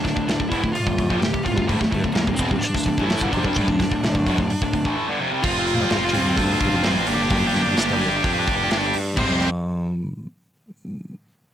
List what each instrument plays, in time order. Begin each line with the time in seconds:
Already playing: lead electric guitar D4
0.04 picked electric bass D1, distorted electric guitar D2 A2, kick, snare, open hi-hat
0.16 picked electric bass D1, distorted electric guitar D2 A2, kick
0.28 picked electric bass D1, distorted electric guitar D2 A2, snare, open hi-hat
0.40 picked electric bass D1, distorted electric guitar D2 A2, kick
0.50 picked electric bass E1, distorted electric guitar E2 B2, lead electric guitar E4, kick, open hi-hat
0.63 picked electric bass D1, distorted electric guitar D2 A2, kick
0.73 lead electric guitar F4, muted distorted electric guitar stroke, muted picked electric bass stroke, open hi-hat
0.87 picked electric bass D1, distorted electric guitar D2 A2, kick
0.98 picked electric bass D1, distorted electric guitar D2 A2, kick, open hi-hat
1.10 picked electric bass A#1, distorted electric guitar A#2 F3, kick
1.19 picked electric bass D1, distorted electric guitar D2 A2, lead electric guitar G4, open hi-hat
1.23 snare
1.33 picked electric bass D1, distorted electric guitar D2 A2, kick
1.43 picked electric bass D1, distorted electric guitar D2 A2, lead electric guitar F4, kick, open hi-hat
1.56 picked electric bass D1, distorted electric guitar D2 A2, kick
1.66 picked electric bass D1, distorted electric guitar D2 A2, lead electric guitar A3, kick, open hi-hat
1.80 picked electric bass D1, distorted electric guitar D2 A2, kick, snare
1.92 picked electric bass D1, distorted electric guitar D2 A2, kick, open hi-hat
2.04 picked electric bass D1, distorted electric guitar D2 A2, kick
2.14 picked electric bass D1, distorted electric guitar D2 A2, lead electric guitar A#3, snare, open hi-hat
2.27 picked electric bass D1, distorted electric guitar D2 A2, kick
2.35 distorted electric guitar E2, lead electric guitar C4, kick, open hi-hat
2.39 picked electric bass E1, distorted electric guitar B2
2.51 picked electric bass D1, distorted electric guitar D2 A2, kick
2.59 lead electric guitar D4
2.63 muted picked electric bass stroke, muted distorted electric guitar stroke, open hi-hat
2.75 picked electric bass D1, distorted electric guitar D2 A2, kick
2.86 picked electric bass D1, distorted electric guitar D2 A2, kick, open hi-hat
2.98 picked electric bass A1, distorted electric guitar A2 E3 A3, kick
3.05 lead electric guitar E4
3.10 snare, open hi-hat
3.21 picked electric bass G1, distorted electric guitar G2 D3, kick
3.31 picked electric bass F1, distorted electric guitar F2 C3, lead electric guitar D4, kick, open hi-hat
3.44 picked electric bass C2, distorted electric guitar C3 G3, kick
3.56 picked electric bass D1, distorted electric guitar D2 A2, kick, open hi-hat
3.68 picked electric bass D1, distorted electric guitar D2 A2, kick
3.79 picked electric bass D1, distorted electric guitar D2 A2, kick, snare, open hi-hat
3.91 picked electric bass D1, distorted electric guitar D2 A2, kick
4.03 picked electric bass D1, distorted electric guitar D2 A2, snare, open hi-hat
4.15 picked electric bass D1, distorted electric guitar D2 A2, kick
4.27 picked electric bass E1, distorted electric guitar E2 B2, kick, open hi-hat
4.38 picked electric bass D1, distorted electric guitar D2 A2, kick
4.50 muted picked electric bass stroke, muted distorted electric guitar stroke, open hi-hat
4.62 picked electric bass D1, distorted electric guitar D2 A2, kick
4.73 picked electric bass D1, distorted electric guitar D2 A2, kick, open hi-hat
4.85 picked electric bass A1, distorted electric guitar A2 E3 A3, kick
5.09 distorted electric guitar G2 D3
5.21 distorted electric guitar F2 C3
5.32 distorted electric guitar C3 G3
5.43 picked electric bass F1, distorted electric guitar C4 F4, lead electric guitar F4, kick, crash
5.51 distorted electric guitar C4 F4
5.59 distorted electric guitar C4 F4
5.67 distorted electric guitar C4 F4, open hi-hat
5.75 distorted electric guitar C4 F4
5.82 distorted electric guitar C4 F4
5.90 picked electric bass F1, distorted electric guitar C4 F4, snare, open hi-hat
5.98 distorted electric guitar C4 F4
6.05 distorted electric guitar C4 F4
6.13 picked electric bass D1, distorted electric guitar C4 F4, lead electric guitar C4, open hi-hat
6.21 distorted electric guitar C4 F4
6.28 distorted electric guitar C4 F4
6.37 picked electric bass D2, distorted electric guitar C4 F4, lead electric guitar D4, kick, open hi-hat
6.44 distorted electric guitar C4 F4
6.53 distorted electric guitar C4 F4
6.60 picked electric bass F1, distorted electric guitar C4 F4, kick, open hi-hat
6.68 distorted electric guitar C4 F4
6.75 distorted electric guitar C4 F4
6.83 picked electric bass A1, lead electric guitar C4, distorted electric guitar C4 F4, snare, open hi-hat
6.91 distorted electric guitar C4 F4
6.99 distorted electric guitar C4 F4
7.06 picked electric bass G1, lead electric guitar A#3, distorted electric guitar D4 G4, open hi-hat
7.15 distorted electric guitar D4 G4
7.22 distorted electric guitar D4 G4
7.30 picked electric bass G1, distorted electric guitar D4 G4, kick, open hi-hat
7.38 distorted electric guitar D4 G4
7.47 distorted electric guitar D4 G4
7.54 picked electric bass G1, distorted electric guitar D4 G4, snare, open hi-hat
7.62 distorted electric guitar D4 G4
7.69 distorted electric guitar D4 G4
7.77 picked electric bass G1, distorted electric guitar D4 G4, snare, open hi-hat
7.86 distorted electric guitar D4 G4
7.93 distorted electric guitar D4 G4
8.00 distorted electric guitar D4 G4, open hi-hat
8.08 distorted electric guitar D4 G4
8.16 distorted electric guitar D4 G4
8.23 picked electric bass F2, distorted electric guitar D4 G4, kick, open hi-hat
8.31 distorted electric guitar D4 G4
8.39 distorted electric guitar D4 G4
8.48 picked electric bass F1, distorted electric guitar D4 G4, kick, open hi-hat
8.55 distorted electric guitar D4 G4
8.63 distorted electric guitar D4 G4
8.70 picked electric bass G1, distorted electric guitar D4 G4, snare, open hi-hat
8.78 distorted electric guitar D4 G4
8.86 distorted electric guitar D4 G4
8.94 picked electric bass G2, open hi-hat
9.16 picked electric bass C2, lead electric guitar C4, distorted electric guitar G4 C5, kick, crash
9.26 distorted electric guitar G4 C5
9.32 distorted electric guitar G4 C5
9.40 distorted electric guitar G4 C5, snare, open hi-hat
9.48 distorted electric guitar G4